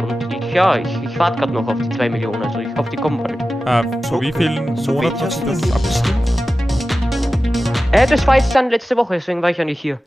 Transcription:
Already playing: A#2
0.10 A#3
0.21 A#3, mid tom
0.31 C#4
0.42 A#3
0.52 A#3, mid tom
0.63 A#3
0.73 A#3
0.85 C#4, mid tom
0.95 A#3
1.06 A#3
1.16 A#3, mid tom
1.27 A#3
1.37 C#4
1.48 A#3, mid tom
1.59 A#3
1.70 A#3
1.80 A#3, mid tom
1.91 C#4
2.01 A#3
2.12 A#3, mid tom
2.22 A#3
2.34 A#3
2.44 C#4, mid tom
2.55 A#3
2.65 A#3
2.76 A#3, mid tom
2.86 A#3
2.98 C#4
3.07 A#3, mid tom
3.19 A#3
3.29 A#3
3.40 A#3, mid tom
3.50 C#4
3.61 A#3
3.71 A#3, mid tom
3.82 A#3
3.92 A#3
4.04 C#4, mid tom
4.14 A#3
4.25 A#3
4.35 A#3, mid tom
4.46 A#3
4.56 C#4
4.68 A#3, mid tom
4.78 A#3, swell
4.89 A#3
4.99 C4
5.10 A#3
5.20 A#3
5.31 C#4
5.41 A#3, high tom
5.53 F4, mid tom
5.63 A#2 A#3, kick, closed hi-hat, crash, impact
5.74 A#3, mid tom
5.84 A#1 A#3, open hi-hat
5.95 A#2 A#3, closed hi-hat
6.05 C#4, kick, clap, closed hi-hat, mid tom
6.17 A#1 A#3
6.27 A#1 A#3, open hi-hat
6.38 A#3, closed hi-hat, mid tom
6.48 A#3, kick, closed hi-hat
6.59 C#4
6.69 C2 A#3, mid tom, open hi-hat
6.80 A#3, closed hi-hat
6.90 A#3, kick, clap, closed hi-hat
7.02 A#3, mid tom
7.12 A#1 C#4, open hi-hat
7.23 A#3, closed hi-hat
7.33 A#3, kick, closed hi-hat, mid tom
7.44 A#3
7.54 A#1 A#3, open hi-hat
7.65 A#2 C#4, closed hi-hat, mid tom
7.76 A#3, kick, clap, closed hi-hat
7.87 A#1 A#3
7.97 A#1 A#3, kick, mid tom, open hi-hat
8.08 A#3, closed hi-hat
8.18 A#1 C#4, kick, closed hi-hat
8.29 A#3, mid tom
8.39 A#1 A#3, open hi-hat
8.51 A#3, closed hi-hat

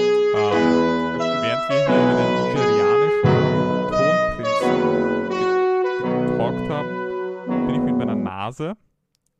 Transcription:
Already playing: G#4
0.35 G#4
0.51 E2 E3 G#3 B3 E4 B4
1.20 E5
1.71 C#5
1.87 B1 E3 G#3 B3 E4 B4
2.56 G#4
3.07 G#4
3.23 B1 B2 D#3 F#3 B3 F#4 B4
3.91 D#5
4.44 C#5
4.60 F#1 D#3 F#3 B3 F#4 B4
5.30 F#4
5.85 B4
6.02 B1 D#3 F#3 B3 F#4 B4
6.74 F#3
7.46 F#1 D#3 F#3 B3
8.01 G#3
8.19 F#3

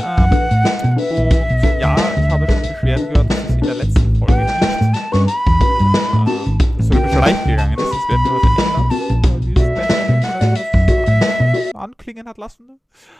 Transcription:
0.00 F#5
0.17 F#2, kick, closed hi-hat
0.31 D4 A4 B4, kick, closed hi-hat
0.49 A2, muted clean electric guitar stroke, closed hi-hat
0.64 muted clean electric guitar stroke, snare, closed hi-hat
0.82 B2, muted clean electric guitar stroke, closed hi-hat
0.92 F#5
0.97 D4 A4 B4 E5, open hi-hat
1.16 A#1, muted clean electric guitar stroke, closed hi-hat
1.31 kick, closed hi-hat
1.49 B1, closed hi-hat
1.63 D4 A4 B4, kick, closed hi-hat
1.82 D2, closed hi-hat
1.97 muted clean electric guitar stroke, muted fingered electric bass stroke, snare, closed hi-hat
2.16 D2, muted clean electric guitar stroke, closed hi-hat
2.30 closed hi-hat
2.48 D4 A4 B4, kick, snare, closed hi-hat
2.63 muted clean electric guitar stroke, muted fingered electric bass stroke, closed hi-hat
2.83 B1
2.96 D4 A4 B4, closed hi-hat
3.15 A1, muted clean electric guitar stroke, kick, closed hi-hat
3.29 muted clean electric guitar stroke, muted fingered electric bass stroke, snare, closed hi-hat
3.48 B1, muted clean electric guitar stroke
3.62 D4 A4 B4, open hi-hat
3.80 G#1, muted clean electric guitar stroke, closed hi-hat
3.96 A1, kick, closed hi-hat
4.15 closed hi-hat
4.28 A1 C#4 G4 B4 G5, kick, closed hi-hat
4.47 snare, closed hi-hat
4.61 muted clean electric guitar stroke, muted fingered electric bass stroke, snare, closed hi-hat
4.79 A2, muted clean electric guitar stroke
4.94 A5, snare, closed hi-hat
5.12 G2 C#4 G4 B4 C#6, snare, closed hi-hat
5.26 B5, muted clean electric guitar stroke, closed hi-hat
5.46 E2, kick, closed hi-hat
5.60 C#4 G4 B4, kick, closed hi-hat
5.79 G2, muted clean electric guitar stroke, closed hi-hat
5.93 muted clean electric guitar stroke, snare, closed hi-hat
6.12 A2, muted clean electric guitar stroke, closed hi-hat
6.26 C#4 G4 B4 A5, open hi-hat
6.45 G#1, muted clean electric guitar stroke, closed hi-hat
6.60 kick, closed hi-hat
6.79 A1
6.92 C#4 G4 B4 G5, kick, closed hi-hat
7.11 C#2, snare, closed hi-hat
7.26 muted clean electric guitar stroke, muted fingered electric bass stroke, snare, closed hi-hat
7.44 C#2, muted clean electric guitar stroke
7.58 A5, closed hi-hat
7.77 C#4 G4 B4 C#6, snare, closed hi-hat
7.91 B5, muted fingered electric bass stroke, closed hi-hat
8.10 B1, closed hi-hat
8.25 C#4 G4 B4, closed hi-hat
8.43 A1, kick, closed hi-hat
8.58 muted clean electric guitar stroke, muted fingered electric bass stroke, snare, closed hi-hat
8.76 B1, muted clean electric guitar stroke, closed hi-hat
8.90 C#4 G4 B4 A5, open hi-hat
9.09 A#1, muted clean electric guitar stroke, closed hi-hat
9.23 B1, kick, closed hi-hat
9.42 closed hi-hat
9.56 B1 F#4 A4 D5 E5, kick, closed hi-hat
9.75 snare, closed hi-hat
9.89 muted clean electric guitar stroke, muted fingered electric bass stroke, snare, closed hi-hat
10.08 B2, muted clean electric guitar stroke, closed hi-hat
10.21 F#5, snare, closed hi-hat
10.41 A2 F#4 A4 D5, snare, closed hi-hat
10.55 E5, muted clean electric guitar stroke, closed hi-hat
10.73 F#2, kick, closed hi-hat
10.88 F#4 A4 D5, kick, closed hi-hat
11.06 A2, muted clean electric guitar stroke, closed hi-hat
11.21 muted clean electric guitar stroke, snare, closed hi-hat
11.40 B2, muted clean electric guitar stroke
11.54 F#4 A4 D5, open hi-hat

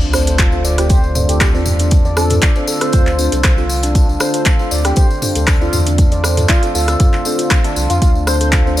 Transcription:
Already playing: D2 D3 A3 C4 F4, sub drop
0.01 D4, tambourine
0.13 C4 D4 F4 A4 C5, cross-stick, tambourine
0.27 A4 C5, closed hi-hat, tambourine
0.39 F4, kick, clap, closed hi-hat, tambourine
0.52 C4 D4 F4 A4 C5, tambourine
0.65 D5, tambourine
0.78 C4 D4 F4 G4 A4 C5, cross-stick, closed hi-hat, tambourine
0.89 G4 C5, kick, closed hi-hat, tambourine
1.04 tambourine
1.15 C4 D4 F4 A4 C5, mid tom, tambourine
1.29 G4 A4, closed hi-hat, tambourine
1.40 G4, kick, cross-stick, clap, closed hi-hat, tambourine
1.54 E2 C4 D4 F4 A4 C5 D5, tambourine
1.66 mid tom, tambourine
1.79 D4, closed hi-hat, tambourine
1.91 kick, closed hi-hat, tambourine
2.05 D5, tambourine
2.17 C4 D4 F4 A4 C5, cross-stick, tambourine
2.30 A4, closed hi-hat, mid tom, tambourine
2.42 D5, kick, clap, closed hi-hat, tambourine
2.56 C4 D4 F4 A4 C5, tambourine
2.67 A4, tambourine
2.81 C4 D4 F4 A4 C5, cross-stick, closed hi-hat, tambourine
2.93 D2 F4, kick, closed hi-hat, mid tom, tambourine
3.07 clap, tambourine
3.19 C4 D4 F4 A4 C5, tambourine
3.32 C2 A4, closed hi-hat, tambourine
3.44 kick, cross-stick, clap, closed hi-hat, tambourine
3.58 C4 D4 F4 A4 C5, tambourine
3.69 tambourine
3.83 D4, closed hi-hat, tambourine
3.95 kick, closed hi-hat, tambourine
4.09 D4, tambourine
4.20 C4 D4 F4 A4 C5, cross-stick, tambourine
4.34 A4 C5, closed hi-hat, tambourine
4.46 F4, kick, clap, closed hi-hat, tambourine
4.59 C4 D4 F4 A4 C5, tambourine
4.71 D2 D5, tambourine
4.85 C4 D4 F4 G4 A4 C5, cross-stick, closed hi-hat, tambourine
4.96 G4 C5, kick, closed hi-hat, tambourine
5.10 tambourine
5.22 C4 D4 F4 A4 C5, mid tom, tambourine
5.35 D2 A4, closed hi-hat, tambourine
5.47 kick, cross-stick, clap, closed hi-hat, tambourine
5.61 C4 D4 F4 A4 C5 D5, tambourine
5.73 E2, mid tom, tambourine
5.87 D4, closed hi-hat, tambourine
5.98 kick, closed hi-hat, tambourine
6.11 D5, closed hi-hat, tambourine
6.23 C4 D4 F4 A4 C5, cross-stick, tambourine
6.37 A4, closed hi-hat, mid tom, tambourine
6.49 F4, kick, clap, closed hi-hat, tambourine
6.63 C4 D4 F4 A4 C5, closed hi-hat, tambourine
6.75 D2 F4 A4, tambourine
6.88 C4 D4 F4 A4 C5, cross-stick, closed hi-hat, tambourine
7.00 F4, kick, closed hi-hat, mid tom, tambourine
7.13 clap, tambourine
7.25 C4 D4 F4 A4 C5, tambourine
7.39 F4, closed hi-hat, tambourine
7.50 kick, cross-stick, clap, closed hi-hat, tambourine
7.64 C4 D4 F4 A4 E5, closed hi-hat, tambourine
7.76 C2 F4, tambourine
7.90 F2 D4 F4, closed hi-hat, tambourine
8.01 D2 D4 F4, kick, closed hi-hat, tambourine
8.15 D4, tambourine
8.27 C4 D4 F4 A4 C5, cross-stick, tambourine
8.40 A4 C5, closed hi-hat, tambourine
8.52 F4, kick, clap, closed hi-hat, tambourine
8.66 C4 D4 F4 A4 C5, tambourine

